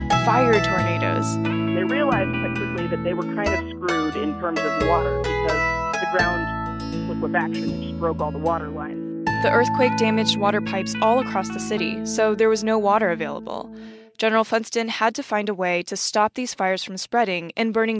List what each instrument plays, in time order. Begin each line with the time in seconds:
Already playing: steel-string acoustic guitar E2 B2 E3 G#3 B3 E4
0.10 upright bass B1, steel-string acoustic guitar E3, mandolin E5 G#5
0.53 steel-string acoustic guitar B3, mandolin E5 A5
0.78 upright bass A1, steel-string acoustic guitar A2 E3 A3 C#4 E4
1.22 steel-string acoustic guitar E4
1.45 steel-string acoustic guitar E3, clean electric guitar E4 C#5
1.67 clean electric guitar E4 C#5
1.89 steel-string acoustic guitar C#4, clean electric guitar E4 C#5
2.12 upright bass E1, steel-string acoustic guitar E2, clean electric guitar G4 B4
2.33 clean electric guitar G4 B4
2.55 steel-string acoustic guitar A3, clean electric guitar G4 B4
2.78 steel-string acoustic guitar E3, clean electric guitar A4
3.22 steel-string acoustic guitar C#4
3.44 steel-string acoustic guitar E2, upright bass E2, mandolin B4 E5
3.88 steel-string acoustic guitar B3, mandolin D5 F#5
4.12 steel-string acoustic guitar E3 G#3
4.56 steel-string acoustic guitar B3, mandolin C#5 E5
4.80 upright bass B1, steel-string acoustic guitar B2 G#4, mandolin G#4 C#5
5.24 mandolin G#4 B4
5.49 steel-string acoustic guitar E3 G#3, mandolin B4 E5
5.93 mandolin E5 G#5
6.19 upright bass A1, steel-string acoustic guitar A2, mandolin E5 A5
6.66 steel-string acoustic guitar B3
6.80 steel-string acoustic guitar C#4
6.92 steel-string acoustic guitar E3 A3
7.41 steel-string acoustic guitar B3
7.54 steel-string acoustic guitar C#4
7.67 upright bass E2, steel-string acoustic guitar E2 E4
8.19 steel-string acoustic guitar C#4
8.46 steel-string acoustic guitar E3 A3
9.27 upright bass A1, steel-string acoustic guitar A2 E3, mandolin A5
9.31 steel-string acoustic guitar A3 C#4
9.35 steel-string acoustic guitar E4
9.82 clean electric guitar B4
10.66 clean electric guitar C#5
10.95 clean electric guitar B4
11.22 clean electric guitar A4
11.50 clean electric guitar F#4
11.78 clean electric guitar A3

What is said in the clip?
Fire tornadoes. And they realized quite quickly that they were kind of screwed in terms of water because the ground liquefaction it just broke all the water lines. The earthquake damaged water pipes all across the city, so there was no water available. General Funston had to find a way to stop these fires from spreading and burning